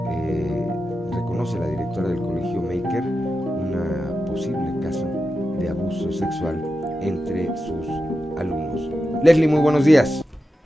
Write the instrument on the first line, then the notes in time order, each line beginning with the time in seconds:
felt piano
Already playing: A#2 F3 A#4 D5 A#5
0.06 F5
0.29 F3 A#4
0.50 D#3 D5
0.68 F3 F5
0.90 A#4
1.12 A#2 A#5
1.33 F3 A#4
1.55 D5
1.78 F5
1.98 F3 A#4
2.20 D#3 D5
2.43 F3 F5
2.63 A#4
2.84 C3 G5
3.04 G3 G4
3.25 C5
3.46 D#4 D#5
3.69 G3 G4
3.89 F3 C5
4.10 G3 D#5
4.31 D#4 G4
4.54 C3 G5
4.73 G3 G4
4.94 C5
5.14 D#4 D#5
5.36 G3 G4
5.58 F3 C5
5.79 G3 D#5
6.00 D#4 G4
6.22 D#3 G5
6.42 A#3 G4
6.63 A#4
6.83 D#4 F5
7.05 A#3 G4
7.27 A3 A#4
7.48 A#3 F5
7.67 D#4 G4
7.88 D#3 G5
8.10 A#3 G4
8.31 A#4
8.51 D#4 F5
8.73 A#3 G4
8.92 A3 A#4
9.14 A#3 F5
9.35 D#4 G4
9.56 C3 G5
9.78 G3 G4
9.98 C5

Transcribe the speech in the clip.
Eh, reconoce la directora del colegio Maker un posible caso de abuso sexual entre sus alumnos. Leslie, muy buenos días.